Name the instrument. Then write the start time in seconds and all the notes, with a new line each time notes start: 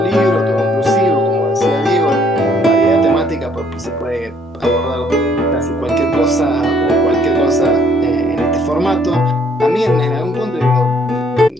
steel-string acoustic guitar
Already playing: A2
0.11 A2 C#4 G4 C#5
0.58 G4
0.85 A2 G4
1.61 A2 B4
1.85 G4
2.08 C#4 G4
2.36 G2 E4
2.64 E4
2.82 F#2
3.09 E2
3.57 G#4
3.84 E2
4.62 E2 B4
5.10 D4 G#4
5.38 E2
5.89 E4
6.12 E2 D4
6.63 F#4
6.88 E2 E4
7.14 F#4
7.35 D4
7.62 E2 E4
8.38 E2 D4
8.85 D4
9.13 B2
9.60 A4
9.86 B2 B4
10.34 B3
10.61 B2
11.09 B3
11.36 B2 A4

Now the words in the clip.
libro, todo inclusivo, como decía Diego, con variedad temática, pues se puede abordar casi cualquier cosa o cualquier cosa eh, en este formato. A mí en, algún punto digo,